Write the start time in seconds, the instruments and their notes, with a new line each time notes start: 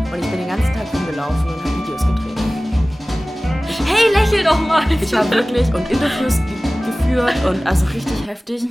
Already playing: steel-string acoustic guitar A2
0.04 tenor saxophone C4, muted upright bass stroke, snare
0.13 snare
0.21 upright bass G#2, steel-string acoustic guitar E3 A3 C#4 F#4, tenor saxophone A3, snare, hi-hat pedal
0.39 steel-string acoustic guitar C#4 F#4, snare
0.49 snare
0.57 upright bass F#2, steel-string acoustic guitar B2, tenor saxophone C4, kick, snare
0.75 tenor saxophone E4, snare
0.85 snare
0.93 upright bass E2, steel-string acoustic guitar C#3, tenor saxophone G4, snare, hi-hat pedal
1.11 tenor saxophone C5, muted upright bass stroke, snare
1.21 snare
1.29 upright bass D2, steel-string acoustic guitar D3, tenor saxophone D5, kick, snare
1.46 tenor saxophone D5, muted upright bass stroke, snare
1.57 snare
1.64 upright bass B1, steel-string acoustic guitar D3 A3 B3 F#4, snare, hi-hat pedal
1.83 steel-string acoustic guitar B3 F#4, muted upright bass stroke, snare
2.01 upright bass A1, steel-string acoustic guitar A2, kick, snare
2.19 snare
2.28 snare
2.36 upright bass G#1, steel-string acoustic guitar D3 A3 B3 F#4, snare, hi-hat pedal
2.54 steel-string acoustic guitar B3 F#4, snare
2.64 snare
2.72 upright bass F#1, steel-string acoustic guitar D3, kick, snare
2.89 muted upright bass stroke, snare
2.99 snare
3.07 upright bass A1, steel-string acoustic guitar D3 A3 B3 F#4, snare, hi-hat pedal
3.25 steel-string acoustic guitar B3 F#4, muted upright bass stroke, snare
3.35 snare
3.43 upright bass C#2, steel-string acoustic guitar F#2, tenor saxophone C4, kick, snare
3.61 tenor saxophone E4, muted upright bass stroke, snare
3.71 snare
3.78 upright bass B1, steel-string acoustic guitar B2, tenor saxophone A4, snare, hi-hat pedal
3.96 tenor saxophone C5, snare
4.06 snare
4.14 upright bass A1, clean electric guitar A2 E3, steel-string acoustic guitar A2, tenor saxophone C5, kick, snare
4.32 tenor saxophone A4, snare
4.42 snare
4.49 upright bass B1, clean electric guitar A2 E3, steel-string acoustic guitar E3 A3 C#4 F#4, snare, hi-hat pedal
4.67 clean electric guitar A2 E3, steel-string acoustic guitar C#4 F#4, snare
4.85 upright bass C#2, steel-string acoustic guitar E2, clean electric guitar A2 F#3, kick, snare
5.04 snare
5.12 snare
5.21 upright bass D2, clean electric guitar A2 E3, steel-string acoustic guitar E3 A3 C#4 F#4, snare, hi-hat pedal
5.39 clean electric guitar A2 E3, steel-string acoustic guitar C#4 F#4, muted upright bass stroke, snare
5.56 upright bass E2, clean electric guitar A2 E3, steel-string acoustic guitar A2, kick, snare
5.74 tenor saxophone E4, snare
5.84 snare
5.92 upright bass F2, clean electric guitar A2 E3, steel-string acoustic guitar E3 A3 C#4 F#4, tenor saxophone G4, snare, hi-hat pedal
6.10 clean electric guitar A2 E3, steel-string acoustic guitar C#4 F#4, tenor saxophone A4, muted upright bass stroke, snare
6.28 upright bass F#2, clean electric guitar A2 F#3, kick, snare
6.46 snare
6.55 snare
6.63 upright bass D2, clean electric guitar A2 E3, steel-string acoustic guitar E3 A3 C#4 F#4, snare, hi-hat pedal
6.81 clean electric guitar A2 E3, steel-string acoustic guitar C#4 F#4, tenor saxophone G4, muted upright bass stroke, snare
6.91 snare
6.98 clean electric guitar E2 B2, upright bass E2, steel-string acoustic guitar E2, tenor saxophone E4, kick, snare
7.16 tenor saxophone E4, muted upright bass stroke, snare
7.26 snare
7.34 upright bass C#2, clean electric guitar E2 B2, steel-string acoustic guitar E3 G#3 C#4 E4, snare, hi-hat pedal
7.52 clean electric guitar E2 B2, steel-string acoustic guitar C#4 E4, muted upright bass stroke, snare
7.71 upright bass B1, clean electric guitar E2 C#3, steel-string acoustic guitar B2, kick, snare
7.88 snare
7.98 snare
8.06 upright bass G#1, clean electric guitar E2 B2, steel-string acoustic guitar E3 G#3 C#4 E4, snare, hi-hat pedal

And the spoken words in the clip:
Und ich bin den ganzen Tag rumgelaufen und habe Videos gedreht. Hey, lächel doch mal. Ich habe wirklich und Interviews ge geführt und also richtig heftig.